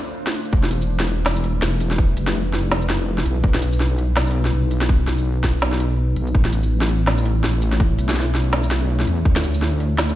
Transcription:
Already playing: ambient pad A3 D4 F4 C5
0.27 snare
0.35 closed hi-hat
0.45 shaker
0.53 wobble bass E1, ambient pad G3 E4 B4, kick
0.63 snare
0.71 closed hi-hat, shaker
0.82 shaker
1.00 snare
1.08 closed hi-hat
1.26 snare
1.36 shaker
1.44 closed hi-hat
1.62 wobble bass E1, snare
1.80 closed hi-hat, shaker
1.91 snare
1.98 kick
2.17 wobble bass F1, closed hi-hat, shaker
2.27 snare, shaker
2.53 snare, closed hi-hat
2.71 snare
2.82 shaker
2.90 snare, closed hi-hat
3.18 snare
3.25 wobble bass B1, closed hi-hat
3.44 wobble bass B1, ambient pad F#3 B3 D#4, kick
3.54 snare
3.62 closed hi-hat, shaker
3.73 shaker
3.80 snare
3.99 closed hi-hat
4.17 snare
4.27 closed hi-hat, shaker
4.45 snare
4.53 wobble bass B1
4.71 closed hi-hat, shaker
4.81 snare
4.89 kick
5.07 wobble bass B1, snare, closed hi-hat, shaker
5.18 shaker
5.44 kick, snare, closed hi-hat
5.62 snare
5.72 snare
5.80 closed hi-hat
6.16 wobble bass B1, closed hi-hat
6.27 shaker
6.34 wobble bass A1, ambient pad A3 C#4 E4 C#5, kick
6.45 snare
6.53 closed hi-hat, shaker
6.63 shaker
6.81 snare
6.89 closed hi-hat
7.07 snare
7.18 shaker
7.26 closed hi-hat
7.44 wobble bass A1, snare
7.62 closed hi-hat, shaker
7.72 snare
7.80 kick
7.98 wobble bass B1, closed hi-hat, shaker
8.09 snare, shaker
8.11 snare
8.14 snare
8.16 snare
8.20 snare
8.23 snare
8.35 snare, closed hi-hat
8.53 snare
8.63 shaker
8.71 snare, closed hi-hat
9.00 snare
9.07 wobble bass E2, closed hi-hat
9.25 wobble bass D2, ambient pad D4 F4 C5, kick
9.36 snare
9.44 closed hi-hat, shaker
9.54 shaker
9.62 snare
9.80 closed hi-hat
9.98 snare
10.09 shaker

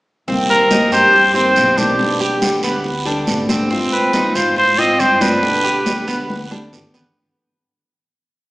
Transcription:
0.28 upright bass C2, steel-string acoustic guitar C3 D#3 A#3 C4 G4, cuban tres C4, high conga, long guiro
0.50 trumpet A#4, high conga
0.70 steel-string acoustic guitar D#3 A#3 C4 G4, cuban tres D#4, high conga, short guiro
0.91 upright bass G2, cuban tres G4, trumpet C5, short guiro
1.13 muted steel-string acoustic guitar stroke, high conga, long guiro
1.34 steel-string acoustic guitar D#3 A#3 C4 G4, cuban tres C4, trumpet C5, high conga
1.56 upright bass B1, steel-string acoustic guitar D#3 A#3 C4 G4, high conga, short guiro
1.77 steel-string acoustic guitar D#3 A#3 C4 G4, cuban tres D4, trumpet G4, high conga, short guiro
1.98 steel-string acoustic guitar B2 D3 G3 B3 G4, high conga, long guiro
2.20 cuban tres G4, high conga
2.41 steel-string acoustic guitar D3 G3 B3 G4, high conga, short guiro
2.63 upright bass D2, cuban tres B3, high conga, short guiro
2.84 muted steel-string acoustic guitar stroke, high conga, long guiro
3.05 steel-string acoustic guitar D3 G3 B3 G4, cuban tres D4, high conga
3.27 upright bass G#1, steel-string acoustic guitar D3 G3 B3 G4, high conga, short guiro
3.48 steel-string acoustic guitar D3 G3 B3 G4, cuban tres C4, high conga, short guiro
3.70 steel-string acoustic guitar G#3 C4 F4, cuban tres C4, high conga, long guiro
3.92 trumpet B4, high conga
4.13 steel-string acoustic guitar G#3 C4 F4, cuban tres D#4, high conga, short guiro
4.35 upright bass G#2, cuban tres F4, trumpet C5, short guiro
4.56 trumpet C5, muted steel-string acoustic guitar stroke, high conga, long guiro
4.78 cuban tres C4, steel-string acoustic guitar C4 F4, trumpet D#5, high conga
4.99 upright bass G2, steel-string acoustic guitar G#3 C4 F4, trumpet C5, high conga, short guiro
5.20 steel-string acoustic guitar C4 F4, cuban tres D4, trumpet B4, high conga, short guiro
5.42 steel-string acoustic guitar B2 D3 G3 B3 G4, high conga, long guiro
5.64 cuban tres G4, high conga
5.85 steel-string acoustic guitar D3 G3 B3 G4, high conga, short guiro
6.08 upright bass D2, cuban tres B3, high conga, short guiro
6.29 muted steel-string acoustic guitar stroke, high conga, long guiro
6.51 steel-string acoustic guitar D3 G3 B3 G4, cuban tres D4, high conga
6.72 upright bass G1, steel-string acoustic guitar D3 G3 B3 G4, low conga, short guiro
6.94 steel-string acoustic guitar D3 G3 B3 G4, cuban tres B3, low conga, short guiro

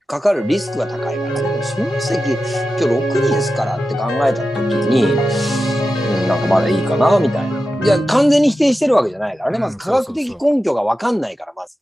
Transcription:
0.36 bass clarinet A#2, violin section G#4 C#5, vibraphone C5, clarinet C#5
0.51 vibraphone F#4, clarinet C#5
0.67 clarinet C#5, grand piano F#5
0.82 vibraphone F#4, clarinet C#5
0.98 vibraphone G#4, clarinet C#5, grand piano C#5
1.13 vibraphone C#4, clarinet C#5
1.28 marimba C#3, vibraphone G#4, grand piano C5, clarinet C#5
1.45 clarinet C#5, grand piano G#5
1.60 grand piano C5, clarinet C#5
1.76 clarinet C#5
1.91 marimba C3, grand piano G#4, clarinet C#5
2.06 clarinet C#5, grand piano F#5
2.22 vibraphone C5, clarinet C#5
2.38 vibraphone F#4, clarinet C#5
2.54 clarinet C#5, grand piano F#5
2.69 vibraphone F#4, clarinet C#5
2.84 vibraphone G#4, grand piano C#5, clarinet C#5
3.00 vibraphone C#4, clarinet C#5
3.15 marimba C#3, vibraphone G#4, grand piano C5, clarinet C#5
3.31 clarinet C#5, grand piano G#5
3.47 grand piano C5, clarinet C#5
3.62 clarinet C#5
3.78 marimba C3, grand piano G#4, clarinet C#5
3.94 grand piano F#5
4.08 bass clarinet A#2, violin section G#4 C#5, vibraphone A#4, grand piano C5, clarinet C#5
4.24 vibraphone F4, clarinet C#5
4.39 clarinet C#5, grand piano D#5
4.55 marimba G#3, vibraphone F4, clarinet C#5, grand piano C#5
4.70 vibraphone G#4, grand piano C5, clarinet C#5
4.86 vibraphone C#4, clarinet C#5
5.02 marimba C#3, vibraphone G#4, grand piano A#4, clarinet C#5
5.17 vibraphone A#4, clarinet C#5, grand piano F5
5.33 marimba G#3, grand piano A#4, clarinet C#5
5.48 vibraphone C4, clarinet C#5
5.64 marimba C3, grand piano G#4, clarinet C#5
5.79 vibraphone C4, clarinet C#5, grand piano D#5
5.95 vibraphone A#4, grand piano C5, clarinet C#5
6.11 vibraphone F4, clarinet C#5
6.26 clarinet C#5, grand piano D#5
6.41 marimba G#3, vibraphone F4, clarinet C#5, grand piano C#5
6.57 vibraphone G#4, grand piano C5, clarinet C#5
6.73 vibraphone C#4, clarinet C#5
6.88 marimba C#3, vibraphone G#4, grand piano A#4, clarinet C#5
7.04 vibraphone A#4, clarinet C#5, grand piano F5
7.19 marimba G#3, grand piano A#4, clarinet C#5
7.34 vibraphone C4, clarinet C#5
7.50 marimba C3, grand piano G#4, clarinet C#5
7.66 vibraphone C4, grand piano D#5
7.81 bass clarinet A#2, marimba D#3, vibraphone D#4, grand piano C5

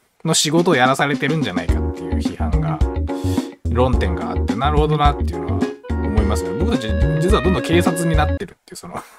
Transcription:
0.57 snare
0.72 snare
0.85 snare
1.13 snare
1.28 snare
1.41 snare
1.56 snare
1.68 analog synth bass D#2, tine electric piano C#4 F4 F#4 A#4, clean electric guitar D#4, kick, closed hi-hat
1.97 muted clean electric guitar stroke, closed hi-hat
2.12 analog synth bass D#2, clean electric guitar C#4
2.25 muted clean electric guitar stroke, snare, closed hi-hat
2.40 analog synth bass D#2
2.53 analog synth bass D#3, clean electric guitar C#4, kick, closed hi-hat
2.68 clean electric guitar D#4
2.81 tine electric piano C#4 F4 F#4 A#4, muted clean electric guitar stroke, kick, closed hi-hat
2.96 analog synth bass D#2, clean electric guitar C#4
3.09 tine electric piano C#4 F4 F#4 A#4, clean electric guitar C#4, closed hi-hat
3.24 analog synth bass F#2, closed hi-hat
3.36 clean electric guitar D#4, snare, closed hi-hat
3.52 muted clean electric guitar stroke
3.65 analog synth bass E2, closed hi-hat
3.80 clean electric guitar C#4
3.93 analog synth bass D#2, tine electric piano C#4 F4 F#4 A4, kick, closed hi-hat
4.00 tine electric piano A#4
4.08 muted clean electric guitar stroke
4.21 clean electric guitar A#3, closed hi-hat
4.36 analog synth bass D#2, clean electric guitar C#4
4.49 clean electric guitar C#4, snare, closed hi-hat
4.64 analog synth bass D#2, muted clean electric guitar stroke
4.77 analog synth bass D#3, kick, closed hi-hat
4.92 clean electric guitar D#4
5.05 tine electric piano C#4 F4 F#4 A#4, clean electric guitar C#4, kick, closed hi-hat
5.20 analog synth bass D#2, muted clean electric guitar stroke
5.33 tine electric piano C#4 F4 F#4 G#4, closed hi-hat
5.48 analog synth bass F#2, clean electric guitar A#3
5.61 alto saxophone G#4, muted clean electric guitar stroke, snare, closed hi-hat
5.84 alto saxophone B4
5.89 analog synth bass D#2, clean electric guitar A#3, tine electric piano C#4 F4 F#4 A#4, alto saxophone A#4, closed hi-hat
6.04 clean electric guitar C#4
6.17 analog synth bass D#2, tine electric piano C#4 F4 F#4 A#4, clean electric guitar D#4, kick, crash
6.45 muted clean electric guitar stroke, closed hi-hat
6.60 analog synth bass D#2, clean electric guitar C#4
6.74 alto saxophone C#5, muted clean electric guitar stroke, snare, closed hi-hat
6.89 analog synth bass D#2
7.01 analog synth bass D#3, tine electric piano C#4 F4 F#4 A#4, clean electric guitar C#4, kick, closed hi-hat
7.17 clean electric guitar D#4
7.29 alto saxophone D#5, muted clean electric guitar stroke, kick, closed hi-hat
7.44 analog synth bass D#2, clean electric guitar C#4
7.58 clean electric guitar C#4, alto saxophone C#5, closed hi-hat
7.72 analog synth bass F#2, tine electric piano C#4 F4 F#4 A#4
7.85 clean electric guitar D#4, alto saxophone C#5, snare, closed hi-hat
8.01 muted clean electric guitar stroke
8.14 analog synth bass E2, kick, closed hi-hat
8.29 clean electric guitar C#4

